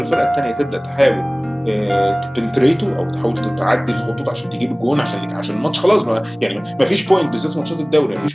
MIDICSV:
0, 0, Header, 1, 2, 480
1, 0, Start_track
1, 0, Key_signature, -2, "major"
1, 0, Tempo, 888889
1, 64, Time_signature, 4, 2, 24, 8
1, 1025, Tempo, 937500
1, 1505, Tempo, 1025641
1, 1985, Tempo, 1073345
1, 3962, End_track
2, 0, Start_track
2, 0, Title_t, "Harp"
2, 0, Program_c, 0, 46
2, 0, Note_on_c, 0, 39, 53
2, 0, Note_on_c, 0, 46, 47
2, 0, Note_on_c, 0, 58, 47
2, 0, Note_on_c, 0, 62, 44
2, 0, Note_on_c, 0, 67, 42
2, 0, Note_on_c, 0, 75, 78
2, 0, Note_on_c, 0, 79, 74
2, 66, Note_on_c, 0, 41, 60
2, 67, Note_on_c, 0, 77, 95
2, 86, Note_off_c, 0, 39, 0
2, 90, Note_off_c, 0, 46, 0
2, 91, Note_off_c, 0, 62, 0
2, 259, Note_off_c, 0, 75, 0
2, 304, Note_on_c, 0, 48, 42
2, 537, Note_off_c, 0, 58, 0
2, 539, Note_off_c, 0, 79, 0
2, 539, Note_on_c, 0, 58, 43
2, 545, Note_off_c, 0, 67, 0
2, 545, Note_on_c, 0, 63, 36
2, 552, Note_on_c, 0, 67, 43
2, 552, Note_on_c, 0, 79, 80
2, 768, Note_off_c, 0, 58, 0
2, 774, Note_on_c, 0, 58, 39
2, 1017, Note_off_c, 0, 77, 0
2, 1023, Note_off_c, 0, 41, 0
2, 1023, Note_on_c, 0, 77, 75
2, 1029, Note_on_c, 0, 41, 45
2, 1258, Note_off_c, 0, 48, 0
2, 1264, Note_on_c, 0, 48, 35
2, 1500, Note_off_c, 0, 58, 0
2, 1502, Note_on_c, 0, 58, 33
2, 1509, Note_off_c, 0, 63, 0
2, 1509, Note_off_c, 0, 67, 0
2, 1515, Note_on_c, 0, 63, 29
2, 1526, Note_on_c, 0, 67, 32
2, 1746, Note_off_c, 0, 58, 0
2, 1750, Note_on_c, 0, 58, 34
2, 1754, Note_on_c, 0, 72, 56
2, 1991, Note_on_c, 0, 70, 59
2, 1994, Note_on_c, 0, 46, 44
2, 2006, Note_off_c, 0, 79, 0
2, 2007, Note_off_c, 0, 41, 0
2, 2007, Note_off_c, 0, 48, 0
2, 2010, Note_off_c, 0, 63, 0
2, 2010, Note_off_c, 0, 67, 0
2, 2012, Note_off_c, 0, 72, 0
2, 2242, Note_on_c, 0, 53, 28
2, 2476, Note_on_c, 0, 57, 31
2, 2479, Note_on_c, 0, 62, 30
2, 2482, Note_on_c, 0, 65, 32
2, 2711, Note_off_c, 0, 57, 0
2, 2716, Note_on_c, 0, 57, 31
2, 2850, Note_off_c, 0, 77, 0
2, 2951, Note_off_c, 0, 46, 0
2, 2957, Note_on_c, 0, 46, 32
2, 3190, Note_off_c, 0, 53, 0
2, 3195, Note_on_c, 0, 53, 26
2, 3413, Note_off_c, 0, 57, 0
2, 3415, Note_on_c, 0, 57, 26
2, 3421, Note_off_c, 0, 62, 0
2, 3421, Note_off_c, 0, 65, 0
2, 3427, Note_on_c, 0, 62, 24
2, 3436, Note_on_c, 0, 65, 31
2, 3504, Note_off_c, 0, 58, 0
2, 3658, Note_off_c, 0, 57, 0
2, 3663, Note_on_c, 0, 57, 28
2, 3735, Note_off_c, 0, 70, 0
2, 3904, Note_on_c, 0, 36, 56
2, 3926, Note_off_c, 0, 46, 0
2, 3926, Note_off_c, 0, 57, 0
2, 3926, Note_off_c, 0, 65, 0
2, 3927, Note_off_c, 0, 53, 0
2, 3962, Note_off_c, 0, 36, 0
2, 3962, Note_off_c, 0, 62, 0
2, 3962, End_track
0, 0, End_of_file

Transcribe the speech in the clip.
الفرقة الثانية تبدأ تحاول ت penetrate ه أو تحاول تعدي الخطوط عشان تجيب الجون عشان عشان الماتش خلاص ما يعني ما فيش point بالذات ماتشات الدوري ما فيش